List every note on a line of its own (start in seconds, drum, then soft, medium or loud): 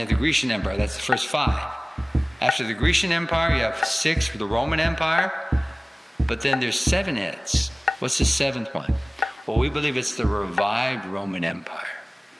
0.11 bombo low medium
0.62 bombo low medium
0.79 bombo low medium
1.12 bombo rim medium
1.47 bombo low medium
1.98 bombo low soft
2.15 bombo low medium
2.49 bombo rim medium
2.83 bombo low medium
3.33 bombo low soft
3.49 bombo low medium
3.83 bombo rim soft
4.16 bombo low medium
4.50 bombo low soft
4.68 bombo low soft
4.85 bombo low medium
5.18 bombo rim medium
5.52 bombo low medium
6.20 bombo low medium
6.53 bombo rim soft
6.87 bombo low medium
7.54 bombo low medium
7.88 bombo rim medium
8.21 bombo low medium
8.89 bombo low medium
9.22 bombo rim soft
9.56 bombo low medium
10.24 bombo low medium
10.58 bombo rim soft